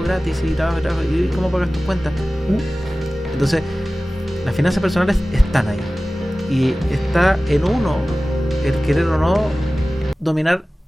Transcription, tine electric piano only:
X:1
M:4/4
L:1/16
Q:"Swing 16ths" 1/4=71
K:Cphr
V:1 name="Tine electric piano"
[E,B,CG]6 [E,B,CF]4 [E,B,CG]6 | [F,A,CG]6 [F,A,CF]4 z3 [F,A,CB]3 | [E,B,CG]6 [E,B,CF]4 [E,B,CG]6 |]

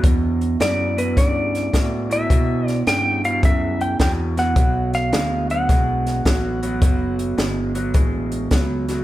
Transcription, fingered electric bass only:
X:1
M:4/4
L:1/8
Q:"Swing" 1/4=106
K:Bm
V:1 name="Fingered electric bass" clef=bass
E,,2 F,,2 G,,2 A,,2 | B,,2 G,,2 F,,2 E,,2 | B,,,2 D,,2 B,,,2 A,,,2 | F,,,2 G,,,2 A,,,2 C,,2 |]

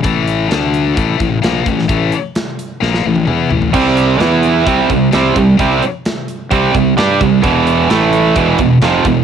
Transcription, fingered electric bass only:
X:1
M:4/4
L:1/8
Q:1/4=130
K:Ador
V:1 name="Fingered electric bass" clef=bass
A,,,2 D,,2 A,,, A,,, ^A,,, =A,,, | A,,, z3 ^A,,, =A,,, E,, A,,, | C,,2 E,,2 C,, C,, C,, C,, | C,, z3 C,, C,, G,, C,, |
E,,,2 A,,,2 E,,, E,,, =F,,, E,,, |]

